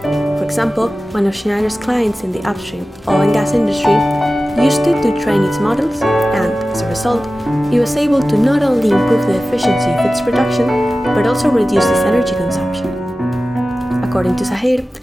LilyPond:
<<
  \new Staff \with { instrumentName = "Grand piano" } { \time 4/4 \key d \major \tempo 4 = 83 << { d''2. r4 | <fis' a' d''>4 <d'' fis'' a''>8 fis''8 <fis' a' d''>8 a'8 b'4 | <g' a' cis''>1 | <d' fis' b'>4 <b' d'' fis''>8 e''8 <fis' b' d''>8 a'8 <d' fis' b'>4 |
<fis' ais' cis''>1 | } \\ { fis'1 | r1 | r1 | r1 |
r1 | } >> }
  \new Staff \with { instrumentName = "Grand piano" } { \clef bass \time 4/4 \key d \major d4 fis4 a4 fis4 | d8 d'8 d8 d'8 d8 d'8 d8 d'8 | a,8 a8 a,8 a8 d8 d'8 d8 d'8 | b,8 b8 b,8 b8 b,8 b8 b,8 b8 |
fis,8 fis8 fis,8 fis8 b,8 b8 b,8 b8 | }
>>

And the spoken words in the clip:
For example, one of Schneider's clients in the upstream oil and gas industry used it to train its models, and as a result, it was able to not only improve the efficiency of its production, but also reduce its energy consumption. According to Sahir,